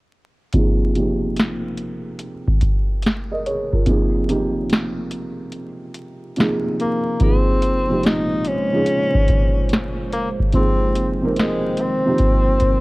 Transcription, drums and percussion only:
0.52 kick medium
0.52 closed hi-hat medium
0.95 closed hi-hat medium
1.36 snare loud
1.36 closed hi-hat medium
1.77 closed hi-hat medium
2.19 closed hi-hat medium
2.48 kick medium
2.61 kick medium
2.61 closed hi-hat medium
3.02 closed hi-hat medium
3.06 snare loud
3.46 closed hi-hat medium
3.73 kick medium
3.86 kick medium
3.86 closed hi-hat medium
4.29 closed hi-hat medium
4.70 snare loud
4.70 closed hi-hat medium
5.11 closed hi-hat medium
5.52 closed hi-hat medium
5.94 closed hi-hat medium
6.36 closed hi-hat medium
6.40 snare loud
6.80 closed hi-hat medium
7.20 kick loud
7.20 closed hi-hat medium
7.62 closed hi-hat medium
8.03 snare loud
8.03 closed hi-hat medium
8.44 closed hi-hat medium
8.86 closed hi-hat medium
9.15 kick medium
9.28 kick medium
9.28 closed hi-hat medium
9.69 snare loud
9.69 closed hi-hat medium
10.13 closed hi-hat medium
10.40 kick medium
10.52 kick medium
10.52 closed hi-hat medium
10.95 closed hi-hat medium
11.36 snare loud
11.36 closed hi-hat medium
11.77 closed hi-hat medium
12.18 kick loud
12.18 closed hi-hat medium
12.60 kick medium
12.60 closed hi-hat medium

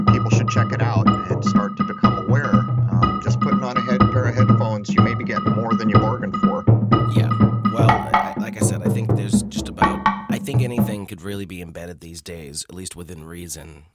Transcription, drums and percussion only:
0.07 taiko medium
0.07 taiko low-mid loud
0.07 taiko high medium
0.07 high woodblock medium
0.32 taiko low-mid loud
0.32 taiko high medium
0.48 high woodblock soft
0.56 taiko low-mid medium
0.56 taiko high medium
0.56 high woodblock soft
0.71 taiko low-mid medium
0.81 taiko low-mid medium
0.96 taiko low-mid medium
0.96 taiko high medium
1.06 taiko medium
1.06 taiko high medium
1.06 high woodblock medium
1.30 taiko low-mid medium
1.45 taiko high medium
1.45 high woodblock soft
1.55 taiko high medium
1.55 high woodblock soft
1.79 taiko high medium
1.79 high woodblock soft
2.03 taiko loud
2.03 taiko mid medium
2.03 taiko high medium
2.03 high woodblock medium
2.28 taiko mid medium
2.28 taiko high medium
2.43 taiko high medium
2.43 high woodblock soft
2.53 taiko mid medium
2.53 taiko high medium
2.53 high woodblock soft
2.68 taiko mid medium
2.78 taiko mid medium
2.92 taiko mid medium
2.92 taiko high medium
3.02 taiko loud
3.02 taiko high medium
3.02 high woodblock medium
3.26 taiko mid medium
3.26 taiko high medium
3.41 taiko high medium
3.41 high woodblock soft
3.51 taiko high medium
3.51 high woodblock soft
3.76 taiko high medium
3.76 high woodblock soft
3.90 taiko high medium
4.00 taiko loud
4.00 taiko low-mid medium
4.00 taiko high medium
4.00 high woodblock medium
4.14 taiko low-mid medium
4.24 taiko low-mid medium
4.38 taiko low-mid medium
4.38 taiko high medium
4.38 high woodblock soft
4.48 taiko low-mid medium
4.48 taiko high medium
4.48 high woodblock soft
4.88 taiko high medium
4.98 taiko loud
4.98 taiko low-mid medium
4.98 taiko high medium
4.98 high woodblock medium
5.22 taiko high medium
5.36 taiko high medium
5.36 high woodblock soft
5.46 taiko low-mid medium
5.46 taiko high medium
5.46 high woodblock soft
5.71 taiko high medium
5.71 high woodblock soft
5.86 taiko high medium
5.94 taiko loud
5.94 taiko low-mid loud
5.94 taiko mid loud
5.94 taiko high medium
5.94 high woodblock medium
6.20 taiko high medium
6.34 taiko high medium
6.34 high woodblock soft
6.43 taiko high medium
6.43 high woodblock soft
6.67 taiko low-mid loud
6.67 taiko mid medium
6.67 taiko high medium
6.82 taiko high medium
6.92 taiko loud
6.92 taiko low-mid loud
6.92 taiko mid loud
6.92 taiko high medium
6.92 high woodblock medium
7.16 taiko low-mid medium
7.16 taiko mid medium
7.16 taiko high medium
7.31 taiko high medium
7.31 high woodblock soft
7.40 taiko low-mid medium
7.40 taiko mid loud
7.40 taiko high medium
7.40 high woodblock soft
7.64 taiko high medium
7.64 high woodblock soft
7.79 taiko low-mid loud
7.79 taiko mid medium
7.79 taiko high medium
7.88 taiko rim medium
7.88 taiko loud
7.88 taiko high medium
8.03 taiko high soft
8.12 taiko rim medium
8.12 taiko high medium
8.28 taiko high soft
8.37 taiko high medium
8.52 taiko high soft
8.61 taiko low-mid loud
8.61 taiko high medium
8.75 taiko high soft
8.85 taiko low-mid loud
8.85 taiko high medium
9.00 taiko high soft
9.09 taiko low-mid loud
9.09 taiko high medium
9.25 taiko high soft
9.33 taiko medium
9.33 taiko high medium
9.57 taiko medium
9.57 taiko high medium
9.72 taiko high soft
9.81 taiko rim medium
9.81 taiko loud
9.81 taiko high medium
9.96 taiko high soft
10.06 taiko rim medium
10.06 taiko high medium
10.20 taiko high soft
10.29 taiko high medium
10.44 taiko high soft
10.53 taiko mid medium
10.53 taiko high medium
10.78 taiko mid loud
10.78 taiko high medium
10.92 taiko high soft

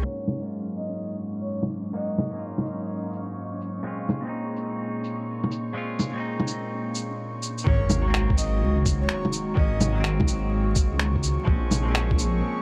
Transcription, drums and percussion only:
0.28 low bongo soft
0.28 shaker medium
0.75 shaker medium
1.23 shaker medium
1.63 low bongo soft
1.70 shaker soft
2.18 low bongo soft
2.18 shaker medium
2.58 low bongo medium
2.66 shaker soft
3.13 shaker medium
3.61 shaker medium
4.09 low bongo soft
4.09 shaker medium
4.56 shaker soft
5.04 shaker medium
5.44 low bongo soft
5.51 shaker medium
5.99 low bongo soft
5.99 shaker medium
6.40 low bongo medium
6.47 shaker soft
6.95 shaker soft
7.43 shaker soft
7.58 shaker soft
7.67 kick loud
7.90 low bongo medium
7.90 shaker medium
8.14 finger snap loud
8.30 kick loud
8.38 shaker medium
8.86 kick loud
8.86 shaker medium
9.09 finger snap loud
9.25 low bongo soft
9.33 shaker medium
9.57 kick loud
9.81 low bongo medium
9.81 shaker medium
10.04 finger snap loud
10.20 kick loud
10.20 low bongo medium
10.28 shaker medium
10.75 kick loud
10.75 shaker medium
10.99 finger snap loud
11.16 kick medium
11.23 shaker medium
11.47 kick loud
11.71 low bongo medium
11.71 shaker medium
11.95 finger snap loud
12.11 kick loud
12.19 shaker medium

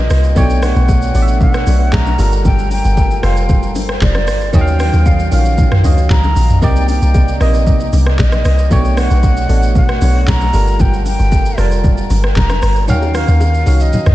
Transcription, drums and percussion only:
0.10 cross-stick loud
0.10 open hi-hat medium
0.10 shaker loud
0.24 shaker medium
0.36 kick loud
0.36 low conga medium
0.36 shaker medium
0.50 shaker medium
0.62 cross-stick loud
0.62 open hi-hat medium
0.62 low bongo medium
0.62 shaker loud
0.76 shaker medium
0.88 kick medium
0.88 high bongo medium
0.88 shaker medium
1.02 shaker medium
1.15 open hi-hat soft
1.15 shaker medium
1.28 shaker medium
1.41 kick loud
1.41 low conga medium
1.41 shaker medium
1.54 cross-stick loud
1.54 shaker medium
1.67 open hi-hat medium
1.67 low bongo medium
1.67 shaker loud
1.93 kick medium
1.93 clap medium
1.93 high bongo medium
1.93 low conga medium
1.93 shaker medium
2.06 low bongo medium
2.06 shaker soft
2.19 open hi-hat medium
2.19 shaker loud
2.32 shaker medium
2.45 kick loud
2.45 low conga medium
2.45 shaker medium
2.59 shaker medium
2.71 open hi-hat medium
2.71 low bongo medium
2.71 shaker medium
2.85 shaker medium
2.97 kick medium
2.97 high bongo medium
2.97 shaker medium
3.11 shaker medium
3.23 cross-stick loud
3.23 open hi-hat soft
3.23 shaker medium
3.37 shaker medium
3.49 kick loud
3.49 low conga medium
3.49 shaker medium
3.63 shaker medium
3.75 open hi-hat medium
3.75 low bongo medium
3.75 shaker loud
3.89 cross-stick loud
4.01 kick medium
4.01 clap medium
4.01 high bongo medium
4.01 low conga medium
4.01 shaker medium
4.15 cross-stick loud
4.15 low bongo medium
4.15 shaker soft
4.28 cross-stick loud
4.28 open hi-hat medium
4.28 shaker loud
4.41 shaker medium
4.54 kick loud
4.54 low conga medium
4.54 shaker medium
4.67 shaker medium
4.80 cross-stick loud
4.80 open hi-hat medium
4.80 low bongo medium
4.80 shaker medium
4.93 shaker medium
5.06 kick medium
5.06 high bongo medium
5.06 shaker medium
5.19 shaker medium
5.32 open hi-hat medium
5.32 shaker medium
5.46 shaker medium
5.58 kick loud
5.58 low conga medium
5.58 shaker medium
5.72 cross-stick loud
5.72 mid tom medium
5.72 shaker medium
5.84 open hi-hat medium
5.84 low bongo medium
5.84 shaker loud
5.98 shaker soft
6.10 kick medium
6.10 clap medium
6.10 high bongo medium
6.10 low conga medium
6.10 shaker medium
6.24 low bongo medium
6.24 shaker medium
6.36 open hi-hat medium
6.36 shaker medium
6.50 mid tom medium
6.50 shaker medium
6.62 kick loud
6.62 low conga medium
6.62 shaker medium
6.76 shaker medium
6.88 open hi-hat medium
6.88 low bongo medium
6.88 shaker medium
7.02 shaker medium
7.14 kick medium
7.14 high bongo medium
7.14 shaker medium
7.28 shaker medium
7.41 cross-stick medium
7.41 open hi-hat soft
7.41 shaker medium
7.54 shaker medium
7.67 kick loud
7.67 low conga medium
7.67 shaker medium
7.80 shaker soft
7.93 open hi-hat medium
7.93 low bongo medium
7.93 shaker loud
8.06 cross-stick loud
8.19 kick medium
8.19 clap medium
8.19 high bongo medium
8.19 low conga medium
8.19 shaker medium
8.32 cross-stick loud
8.32 low bongo medium
8.32 shaker medium
8.45 cross-stick loud
8.45 open hi-hat medium
8.45 shaker loud
8.59 shaker medium
8.71 kick loud
8.71 low conga medium
8.71 shaker medium
8.85 shaker medium
8.97 cross-stick loud
8.97 open hi-hat medium
8.97 low bongo medium
8.97 shaker medium
9.11 shaker medium
9.23 kick medium
9.23 high bongo medium
9.23 shaker medium
9.37 shaker medium
9.49 open hi-hat soft
9.49 shaker medium
9.63 shaker medium
9.75 kick loud
9.75 low conga medium
9.75 shaker medium
9.89 cross-stick loud
9.89 shaker soft
10.02 open hi-hat medium
10.02 low bongo medium
10.02 shaker loud
10.27 kick medium
10.27 clap medium
10.27 high bongo medium
10.27 low conga medium
10.27 shaker medium
10.41 low bongo medium
10.41 shaker soft
10.54 open hi-hat medium
10.54 shaker loud
10.67 shaker medium
10.80 kick loud
10.80 low conga medium
10.80 shaker medium
10.93 shaker medium
11.06 open hi-hat medium
11.06 low bongo medium
11.06 shaker medium
11.19 shaker medium
11.32 kick medium
11.32 high bongo medium
11.32 shaker medium
11.46 shaker medium
11.58 cross-stick medium
11.58 open hi-hat soft
11.58 shaker medium
11.72 shaker medium
11.84 kick loud
11.84 low conga medium
11.84 shaker medium
11.98 shaker soft
12.10 open hi-hat medium
12.10 low bongo medium
12.10 shaker loud
12.24 cross-stick loud
12.36 kick medium
12.36 clap medium
12.36 high bongo medium
12.36 low conga medium
12.36 shaker medium
12.50 cross-stick loud
12.50 low bongo medium
12.50 shaker medium
12.62 cross-stick loud
12.62 open hi-hat medium
12.62 shaker medium
12.76 shaker medium
12.88 low conga medium
12.88 shaker medium
13.02 high bongo medium
13.02 shaker medium
13.14 cross-stick loud
13.14 open hi-hat medium
13.14 low bongo medium
13.14 shaker loud
13.28 shaker medium
13.41 high bongo medium
13.41 shaker medium
13.54 shaker medium
13.66 open hi-hat soft
13.66 high bongo soft
13.66 shaker medium
13.80 shaker medium
13.93 low conga medium
13.93 shaker medium
14.06 cross-stick loud
14.06 mid tom loud
14.06 shaker medium

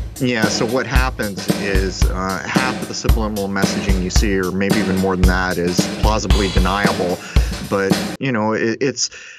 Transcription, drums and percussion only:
0.16 closed hi-hat medium
0.42 snare loud
0.42 closed hi-hat medium
0.69 closed hi-hat medium
0.95 kick loud
0.95 closed hi-hat loud
1.23 closed hi-hat medium
1.37 snare soft
1.48 snare loud
1.48 closed hi-hat medium
1.75 kick medium
1.75 snare soft
1.75 closed hi-hat medium
2.02 kick loud
2.02 closed hi-hat medium
2.29 closed hi-hat medium
2.55 snare loud
2.55 closed hi-hat medium
2.82 closed hi-hat medium
3.09 kick loud
3.09 closed hi-hat medium
3.36 closed hi-hat medium
3.62 snare loud
3.62 closed hi-hat medium
3.89 kick medium
3.89 snare soft
3.89 closed hi-hat medium
4.16 kick loud
4.16 closed hi-hat medium
4.43 closed hi-hat medium
4.70 snare loud
4.70 closed hi-hat medium
4.97 closed hi-hat medium
5.23 kick loud
5.23 closed hi-hat loud
5.51 closed hi-hat medium
5.66 snare soft
5.77 snare loud
5.77 closed hi-hat loud
6.03 kick medium
6.03 closed hi-hat medium
6.30 kick loud
6.30 crash loud
6.57 kick medium
6.57 open hi-hat medium
6.84 snare loud
6.84 open hi-hat medium
7.09 open hi-hat medium
7.36 kick loud
7.36 open hi-hat medium
7.51 snare soft
7.64 open hi-hat medium
7.90 snare loud
7.90 open hi-hat medium

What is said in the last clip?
Yeah, so what happens is uh, half of the subliminal messaging you see, or maybe even more than that, is plausibly deniable. But you know, it, it's